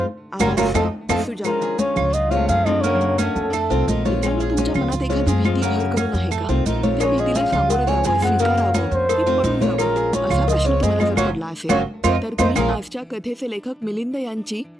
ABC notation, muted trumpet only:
X:1
M:4/4
L:1/8
Q:1/4=173
K:Bbm
V:1 name="Muted trumpet"
z2 B B =A z A z | B2 d2 e f f e | d2 z =A4 z | z8 |
z8 | d e f2 g a a g | f2 z c4 z | B2 d2 e d e e |
d z2 d z c z c | B z6 z |]